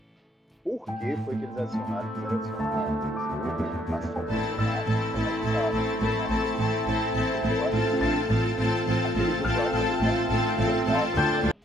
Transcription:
0.87 cello section A2, synth drone A3 C4 E4 A4, grand piano G5
1.01 cello section A2
1.16 cello section A2
1.30 cello section A2
1.58 cello section A2
1.73 cello section A2, grand piano A5
1.87 cello section A2
2.01 cello section A2
2.16 cello section A2
2.30 cello section A2
2.45 cello section A2
2.59 cello section D2, synth drone D4, grand piano A5
2.73 cello section D2
2.88 cello section D2
3.02 cello section D2
3.16 grand piano D6
3.31 cello section D2
3.45 cello section E2
3.59 cello section E2
3.73 cello section E2
3.88 cello section E2
4.02 cello section E2
4.16 cello section E2
4.30 double bass section A1, cello section A2, synth drone A3 C4 E4 A4, viola section C4 E4, violin section A4 A5
4.58 double bass section A1, cello section A2, viola section C4 E4, violin section A4 A5, grand piano E6
4.85 double bass section A1, cello section A2, viola section C4 E4, violin section A4 A5
5.13 double bass section A1, cello section A2, viola section C4 E4, violin section A4 A5
5.42 double bass section A1, cello section A2, viola section C4 E4, violin section A4 A5
5.72 double bass section A1, cello section A2, viola section C4 E4, violin section A4 A5
6.00 double bass section A1, cello section A2, viola section C4 E4, violin section A4 A5
6.29 double bass section A1, cello section A2, viola section C4 E4, violin section A4 A5
6.58 double bass section A1, cello section A2, viola section C4 E4, violin section A4 A5
6.86 double bass section A1, cello section A2, viola section C4 E4, violin section A4 A5
7.14 double bass section A1, cello section A2, viola section C4 E4, violin section A4 A5
7.44 double bass section A1, cello section A2, viola section C4 E4, violin section A4 A5
7.72 double bass section A1, cello section A2, synth drone A3 C4 F4 A4, viola section C4 F4, violin section A4 A5
8.01 double bass section A1, cello section A2, viola section C4 F4, violin section A4 A5, grand piano A6
8.29 double bass section A1, cello section A2, viola section C4 F4, violin section A4 A5
8.58 double bass section A1, cello section A2, viola section C4 F4, violin section A4 A5
8.86 double bass section A1, cello section A2, viola section C4 F4, violin section A4 A5
9.15 double bass section A1, cello section A2, viola section C4 F4, violin section A4 A5
9.44 double bass section A1, cello section A2, viola section C4 F4, violin section A4 A5, grand piano F6
9.73 double bass section A1, cello section A2, viola section C4 F4, violin section A4 A5
10.01 double bass section A1, cello section A2, viola section C4 F4, violin section A4 A5
10.29 double bass section A1, cello section A2, viola section C4 F4, violin section A4 A5
10.58 double bass section A1, cello section A2, viola section C4 F4, violin section A4 A5
10.85 double bass section A1, cello section A2, viola section C4 F4, violin section A4 A5
11.15 cello section D2, double bass section D2, synth drone A3 D4 F4 A4, viola section D4 F4, violin section A4 A5, grand piano G5 G6
11.44 cello section D2, double bass section D2, viola section D4 F4, violin section A4 A5

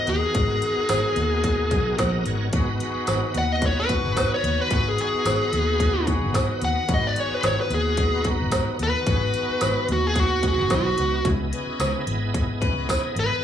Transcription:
Already playing: tonewheel organ B3 D#4 F#4 A#4
0.07 fingered electric bass D#2, lead electric guitar G#4, closed hi-hat
0.23 muted fingered electric bass stroke
0.35 fingered electric bass G#1, kick, closed hi-hat
0.62 closed hi-hat
0.77 muted fingered electric bass stroke
0.89 fingered electric bass G#1, snare, closed hi-hat, tambourine
1.16 fingered electric bass D#2, closed hi-hat
1.44 kick, closed hi-hat
1.70 fingered electric bass B1, tonewheel organ G#5, kick, closed hi-hat
1.98 fingered electric bass A#1, tonewheel organ F#5, kick, snare, closed hi-hat, tambourine
2.13 tonewheel organ D#5
2.25 fingered electric bass G#1, tonewheel organ C#5, closed hi-hat
2.52 fingered electric bass G#1, tonewheel organ B3 D#4 F#4 B4, horn section B3 F#4 G#4, kick, closed hi-hat
2.80 horn section B3 F#4 G#4, closed hi-hat
2.95 muted fingered electric bass stroke
3.07 fingered electric bass G#1, snare, closed hi-hat, tambourine
3.34 fingered electric bass D#2, lead electric guitar F#5, closed hi-hat
3.53 lead electric guitar D#5
3.62 kick, closed hi-hat
3.66 lead electric guitar C#5
3.80 lead electric guitar B4
3.89 horn section B3 F#4 G#4, kick, closed hi-hat
4.03 fingered electric bass G#1
4.17 kick, snare, closed hi-hat, tambourine
4.34 lead electric guitar C#5
4.44 fingered electric bass D#2, closed hi-hat
4.58 lead electric guitar B4, muted fingered electric bass stroke
4.70 fingered electric bass G#1, horn section B3 F#4 G#4, lead electric guitar B4, kick, closed hi-hat
4.89 lead electric guitar G#4
4.97 horn section B3 F#4 G#4, closed hi-hat
5.02 lead electric guitar G#4
5.13 muted fingered electric bass stroke
5.25 fingered electric bass G#1, snare, closed hi-hat, tambourine
5.53 fingered electric bass D#2, closed hi-hat
5.80 kick, closed hi-hat
6.06 horn section B3 F#4 G#4, kick, closed hi-hat
6.22 fingered electric bass G#1
6.34 kick, snare, closed hi-hat, tambourine
6.62 fingered electric bass D#2, lead electric guitar F#5, closed hi-hat
6.77 muted fingered electric bass stroke
6.88 fingered electric bass G#1, tonewheel organ B3 D#4 F#4 B4, horn section B3 F#4 G#4, kick, closed hi-hat
6.94 lead electric guitar D#5
7.07 lead electric guitar D5
7.14 horn section B3 F#4 G#4, closed hi-hat
7.20 lead electric guitar C#5
7.30 lead electric guitar B4, muted fingered electric bass stroke
7.43 fingered electric bass G#1, lead electric guitar C#5, snare, closed hi-hat, tambourine
7.61 lead electric guitar B4
7.70 fingered electric bass D#2, closed hi-hat
7.74 lead electric guitar G#4
7.97 kick, closed hi-hat
8.24 horn section B3 F#4 A#5, kick, closed hi-hat
8.40 fingered electric bass G#1
8.52 kick, snare, closed hi-hat, tambourine
8.79 fingered electric bass D#2, lead electric guitar B4, closed hi-hat
8.94 muted fingered electric bass stroke
9.06 fingered electric bass G#1, horn section B3 F#4 G#4, kick, closed hi-hat
9.34 horn section B3 F#4 G#4, closed hi-hat
9.49 muted fingered electric bass stroke
9.61 fingered electric bass G#1, snare, closed hi-hat, tambourine
9.88 fingered electric bass D#2, lead electric guitar F#4, closed hi-hat
10.07 lead electric guitar G#4
10.16 kick, closed hi-hat
10.20 lead electric guitar F#4
10.43 horn section B3 F#4 G#4, kick, closed hi-hat
10.48 lead electric guitar F#4
10.58 fingered electric bass G#1
10.70 fingered electric bass B1, kick, snare, closed hi-hat, tambourine
10.75 lead electric guitar F#4
10.98 fingered electric bass C#2, closed hi-hat
11.24 fingered electric bass C#2, tonewheel organ B3 E4 G#4 D#5, horn section C#4 E4 B4, kick, closed hi-hat
11.52 horn section C#4 B4, closed hi-hat
11.67 muted fingered electric bass stroke
11.79 fingered electric bass C#2, snare, closed hi-hat, tambourine
12.07 fingered electric bass G#1, closed hi-hat
12.34 kick, closed hi-hat
12.60 horn section C#4 B4, kick, closed hi-hat
12.76 fingered electric bass C#2
12.89 kick, snare, closed hi-hat, tambourine
13.16 fingered electric bass G#1, lead electric guitar B4, closed hi-hat
13.30 muted fingered electric bass stroke

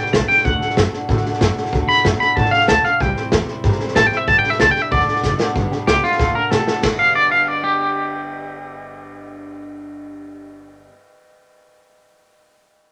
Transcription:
Already playing: steel-string acoustic guitar D4 G4, clean electric guitar G5
0.00 steel-string acoustic guitar G3 B3
0.06 snare
0.13 upright bass B1, steel-string acoustic guitar G3 B3 D4 G4, clean electric guitar A5, kick, snare, hi-hat pedal
0.28 steel-string acoustic guitar G3 B3 D4 G4, clean electric guitar G5, muted upright bass stroke, snare
0.37 snare
0.45 upright bass D2, steel-string acoustic guitar D3 A3 D4 F#4 A4, clean electric guitar F#5, kick, snare
0.61 steel-string acoustic guitar D4 F#4 A4, muted upright bass stroke, snare
0.70 snare
0.77 upright bass F#2, steel-string acoustic guitar A3 D4 F#4 A4, kick, snare, hi-hat pedal
0.93 steel-string acoustic guitar D4 F#4 A4, snare
1.09 upright bass A2, steel-string acoustic guitar D3 A3 D4 F#4 A4, kick, snare
1.17 snare
1.25 steel-string acoustic guitar D4 F#4 A4, muted upright bass stroke, snare
1.33 snare
1.41 upright bass F#2, steel-string acoustic guitar A3 D4 F#4 A4, kick, snare, hi-hat pedal
1.57 steel-string acoustic guitar D4 F#4 A4, snare
1.65 snare
1.73 upright bass D2, steel-string acoustic guitar D3 A3 D4 F#4 A4, kick, snare
1.89 steel-string acoustic guitar D4 F#4 A4, clean electric guitar B5, muted upright bass stroke, snare
1.97 snare
2.04 upright bass F#2, steel-string acoustic guitar A3 D4 F#4 A4, kick, snare, hi-hat pedal
2.20 steel-string acoustic guitar D4 F#4 A4, clean electric guitar B5, snare
2.36 upright bass A2, steel-string acoustic guitar D3 A3 D4 F#4 A4, clean electric guitar A5, kick, snare
2.45 snare
2.51 steel-string acoustic guitar F#4 A4, clean electric guitar F5, muted upright bass stroke, snare
2.56 steel-string acoustic guitar D4
2.61 snare
2.68 upright bass D2, steel-string acoustic guitar A3 D4 F#4 A4, clean electric guitar A5, kick, snare, hi-hat pedal
2.84 steel-string acoustic guitar F#4 A4, clean electric guitar F5, muted upright bass stroke, snare
2.88 steel-string acoustic guitar D4
3.00 upright bass C2, steel-string acoustic guitar C3 E3 G3 C4 E4 C5, clean electric guitar G5, kick, snare
3.16 steel-string acoustic guitar G3 C4 E4 C5, snare
3.32 upright bass E2, steel-string acoustic guitar G3 C4 E4, kick, snare, hi-hat pedal
3.36 steel-string acoustic guitar C5
3.48 steel-string acoustic guitar G3 C4 E4 C5, muted upright bass stroke, snare
3.64 upright bass G2, steel-string acoustic guitar C3 E3 G3 C4 E4 C5, kick, snare
3.71 snare
3.80 steel-string acoustic guitar G3 C4 E4 C5, muted upright bass stroke, snare
3.88 snare
3.96 upright bass A1, steel-string acoustic guitar G3 C4 E4 C5, clean electric guitar A5, kick, snare, hi-hat pedal
4.07 clean electric guitar G5
4.12 steel-string acoustic guitar G3 C4 E4 C5, muted upright bass stroke, snare
4.17 clean electric guitar E5
4.27 upright bass G1, steel-string acoustic guitar G2 D3 G3 D4 G4 B4, clean electric guitar A5, kick, snare
4.39 clean electric guitar G5
4.43 steel-string acoustic guitar G3 D4 G4 B4, muted upright bass stroke, snare
4.50 clean electric guitar E5, snare
4.60 upright bass C#2, steel-string acoustic guitar G3 D4 G4 B4, clean electric guitar A5, kick, snare, hi-hat pedal
4.71 steel-string acoustic guitar B4, clean electric guitar G5
4.76 steel-string acoustic guitar G3 D4 G4, snare
4.82 clean electric guitar E5
4.91 upright bass D2, steel-string acoustic guitar D3 A3 D4 F#4 A4, clean electric guitar D5, kick, snare
5.00 snare
5.07 steel-string acoustic guitar D4 F#4 A4, muted upright bass stroke, snare
5.16 snare
5.23 upright bass F#1, steel-string acoustic guitar A3 D4 F#4 A4, kick, snare, hi-hat pedal
5.39 steel-string acoustic guitar D4 F#4 A4, snare
5.55 upright bass G1, steel-string acoustic guitar G2 D3 G3 B3 D4 G4, kick, snare
5.71 steel-string acoustic guitar G3 B3 D4 G4, muted upright bass stroke, snare
5.87 upright bass C#2, steel-string acoustic guitar G3 B3 D4 G4, clean electric guitar G4, snare, hi-hat pedal
6.02 steel-string acoustic guitar G3 B3 D4 G4, clean electric guitar F4, muted upright bass stroke, snare
6.12 snare
6.18 upright bass D2, steel-string acoustic guitar D3 A3 D4 F#4 A4, kick, snare
6.34 steel-string acoustic guitar D4 F#4 A4, clean electric guitar A#4, muted upright bass stroke
6.50 upright bass C3, steel-string acoustic guitar A3 D4 F#4 A4, clean electric guitar A4, snare, hi-hat pedal
6.66 steel-string acoustic guitar D4 F#4 A4, muted upright bass stroke, snare
6.81 upright bass G1, steel-string acoustic guitar G2 D3 G3 B3, kick, snare, ride bell
6.85 steel-string acoustic guitar D4 B4
6.99 clean electric guitar F5
7.15 clean electric guitar D5
7.32 clean electric guitar F5
7.48 clean electric guitar D5
7.64 clean electric guitar G4

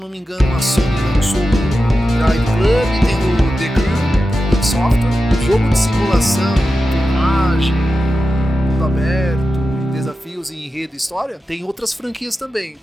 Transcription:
0.40 fingered electric bass C2, overdriven electric guitar C3, kick
0.58 overdriven electric guitar G3, closed hi-hat
0.77 overdriven electric guitar G4, kick, snare
0.88 fingered electric bass A1
0.97 overdriven electric guitar D4, closed hi-hat
1.15 fingered electric bass G1, overdriven electric guitar G2, kick
1.34 fingered electric bass G1, overdriven electric guitar D4, closed hi-hat
1.52 overdriven electric guitar G3, kick, snare
1.62 fingered electric bass D2
1.71 fingered electric bass A#1, overdriven electric guitar A#2, closed hi-hat
1.90 overdriven electric guitar A#2, kick
2.09 overdriven electric guitar A#3, closed hi-hat
2.27 overdriven electric guitar F4, kick, snare
2.38 fingered electric bass A#1
2.46 fingered electric bass A1, overdriven electric guitar A2, closed hi-hat
2.64 overdriven electric guitar E4, kick
2.83 fingered electric bass A1, overdriven electric guitar C4, closed hi-hat
3.01 overdriven electric guitar E3, kick, snare
3.12 fingered electric bass A#1
3.20 overdriven electric guitar A3, closed hi-hat
3.39 fingered electric bass C2, overdriven electric guitar C3, kick
3.57 overdriven electric guitar G3, closed hi-hat
3.76 overdriven electric guitar E4, kick, snare
3.87 fingered electric bass E2
3.95 overdriven electric guitar D4, closed hi-hat
4.14 fingered electric bass G1, overdriven electric guitar G2, kick
4.33 fingered electric bass G1, overdriven electric guitar D4, closed hi-hat
4.52 overdriven electric guitar G3, kick, snare
4.62 fingered electric bass A1
4.71 fingered electric bass A#1, overdriven electric guitar A#2, closed hi-hat
4.91 overdriven electric guitar A#2, kick
5.11 overdriven electric guitar A#3, closed hi-hat
5.31 overdriven electric guitar F4, kick, snare
5.41 fingered electric bass A#1
5.51 fingered electric bass A1, overdriven electric guitar A2, closed hi-hat
5.72 overdriven electric guitar E4, kick
5.92 fingered electric bass A1, overdriven electric guitar C4, closed hi-hat
6.04 snare
6.13 fingered electric bass A#1, overdriven electric guitar A#2, kick, snare
6.25 fingered electric bass G2
6.35 overdriven electric guitar A#3, closed hi-hat
6.54 fingered electric bass C2, overdriven electric guitar C3 E3 G3 E4, kick, crash
6.59 overdriven electric guitar G4

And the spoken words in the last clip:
não me engano, a Sony lançou um Drive Club, tem o The Crew, da Ubisoft, um jogo de simulação, tunagem, mundo aberto e desafios em enredo e história, tem outras franquias também.